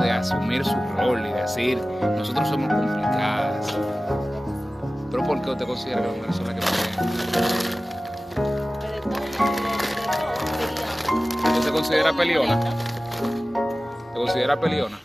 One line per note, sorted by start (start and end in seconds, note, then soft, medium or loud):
0.00 1.98 F#2 medium
0.00 0.10 F5 medium
0.10 0.30 D#5 medium
0.10 0.29 F#5 medium
0.31 1.64 C#3 soft
0.31 0.63 F#5 medium
0.31 0.67 A#5 medium
0.65 1.97 G#3 soft
0.65 0.98 F5 medium
0.65 1.01 G#5 medium
0.98 1.98 C#4 medium
0.98 1.31 C#5 medium
0.98 1.31 F#5 medium
1.32 1.65 C5 soft
1.32 1.64 D#5 medium
1.67 2.00 F#4 medium
2.02 4.06 G#2 medium
2.02 2.34 C5 medium
2.02 2.34 F5 medium
2.36 3.71 D#3 soft
2.36 2.68 F5 medium
2.36 2.71 G#5 medium
2.70 4.06 G#3 soft
2.70 3.02 D#5 medium
2.70 3.02 F#5 medium
3.03 4.07 C3 soft
3.03 3.37 D#5 medium
3.03 3.40 G#5 medium
3.37 3.72 C#5 medium
3.37 3.71 F5 medium
3.73 4.09 D#4 medium
3.73 4.07 C5 soft
3.73 4.10 D#5 medium
4.08 6.26 C#2 medium
4.08 5.53 G#4 soft
4.08 5.52 C#5 medium
4.46 5.91 G#2 soft
4.82 6.27 C#3 soft
5.19 6.27 F3 soft
5.19 6.26 D#5 soft
5.19 5.92 F5 soft
5.19 5.90 G#5 medium
5.93 6.29 G#3 soft
5.93 6.97 A#4 soft
5.93 6.98 C#5 soft
5.93 7.04 F5 medium
6.29 8.33 F#2 soft
6.98 7.67 F3 soft
6.98 7.33 F#3 soft
6.98 7.34 A#3 soft
6.98 7.35 F#5 medium
7.34 8.01 F#3 soft
7.34 8.02 A#3 soft
7.34 8.02 F4 soft
7.34 8.34 A#4 medium
7.34 8.34 C#5 medium
7.34 8.40 F5 medium
8.36 10.37 C#2 medium
8.36 9.36 G#4 medium
8.36 9.43 D#5 medium
9.05 9.38 G#3 soft
9.05 9.38 C#4 soft
9.05 9.39 F4 soft
9.39 10.06 G#3 soft
9.39 10.06 C#4 soft
9.39 10.07 F4 soft
9.39 10.38 F5 medium
9.39 10.38 G#5 medium
9.39 10.04 C#6 medium
10.08 11.05 D#5 medium
10.08 11.05 F#5 medium
10.08 11.05 A#5 medium
10.41 12.44 D#2 medium
11.08 11.42 A#3 soft
11.08 11.42 D#4 soft
11.08 11.42 F#4 medium
11.08 11.40 C6 medium
11.43 12.11 A#3 soft
11.43 12.11 D#4 soft
11.43 12.11 F#4 soft
11.43 12.44 D#5 medium
11.43 12.44 F#5 medium
11.43 12.51 A#5 medium
12.47 14.61 A#2 medium
12.47 13.52 C#5 medium
12.47 13.51 F5 medium
12.47 13.58 G#5 medium
13.19 13.54 A#3 soft
13.19 13.55 C#4 soft
13.19 13.55 G#4 soft
13.55 14.26 A#3 soft
13.55 14.26 C#4 soft
13.55 14.26 G#4 soft
13.55 14.26 C#5 medium
13.55 14.61 F5 medium
13.55 14.30 A#5 medium
14.28 14.83 A#4 soft
14.28 14.83 C#5 soft
14.28 14.83 F#5 medium
14.65 14.83 F#2 soft